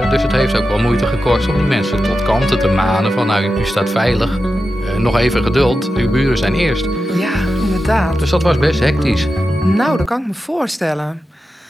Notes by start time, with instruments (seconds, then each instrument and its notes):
Already playing: synth texture C#6
0.02 fm bass G1, tine electric piano G3, ambient pad G3 D4 F#4 B4, synth keys E5
0.16 tine electric piano D4
0.29 tine electric piano G3
0.40 tine electric piano G3, synth keys D5
0.54 tine electric piano A3
0.92 tine electric piano G3
1.03 fm bass G1, synth keys C#5
1.28 fm bass B1, tine electric piano A3, synth keys B4
1.42 tine electric piano F#3
1.55 fm bass B1, tine electric piano G3
1.67 tine electric piano D4
1.80 tine electric piano G3
1.93 fm bass G1, tine electric piano G3
2.04 tine electric piano A3, synth keys D5
2.41 tine electric piano G3, synth keys C#5
2.81 tine electric piano A3
2.93 tine electric piano F#3
3.04 tine electric piano G3, synth keys B4
3.19 tine electric piano D4
3.31 tine electric piano G3
3.44 tine electric piano G3
3.56 fm bass D1, tine electric piano G4
3.82 tine electric piano G3
3.94 tine electric piano F#3
4.07 fm bass F#1, tine electric piano F#3, ambient pad G#3 D#4 F#4 A#4, synth texture C#6
4.19 tine electric piano C#4
4.32 tine electric piano F#3
4.44 tine electric piano F#3
4.57 tine electric piano G#3
4.95 tine electric piano F#3
5.08 fm bass F#1
5.33 fm bass A#1, tine electric piano G#3
5.45 tine electric piano F3
5.58 fm bass A#1, tine electric piano F#3
5.71 tine electric piano C#4
5.83 tine electric piano F#3
5.96 fm bass F#1, tine electric piano F#3
6.08 tine electric piano G#3
6.46 tine electric piano F#3
6.84 tine electric piano G#3
6.97 tine electric piano F3
7.09 tine electric piano F#3
7.22 tine electric piano C#4
7.34 fm bass F#1, tine electric piano F#3
7.47 tine electric piano F#3
7.60 tine electric piano G#3
7.85 fm bass C#2
7.98 tine electric piano F#3
8.10 fm bass D2, ambient pad A3 D4 C#5
8.35 tine electric piano E3
8.48 tine electric piano C#3
8.61 tine electric piano D3
8.73 tine electric piano A3
8.86 tine electric piano D3
8.98 tine electric piano D3
9.11 fm bass D2, tine electric piano E3
9.36 fm bass F#2
9.49 tine electric piano D3
9.62 fm bass F#2
9.87 tine electric piano E3
9.99 fm bass D2, tine electric piano C#3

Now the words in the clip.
Uh, dus het heeft ook wel moeite gekost om die mensen tot kanten te manen. Van nou, u staat veilig. Uh, nog even geduld, uw buren zijn eerst. Ja, inderdaad. Dus dat was best hectisch. Nou, dat kan ik me voorstellen.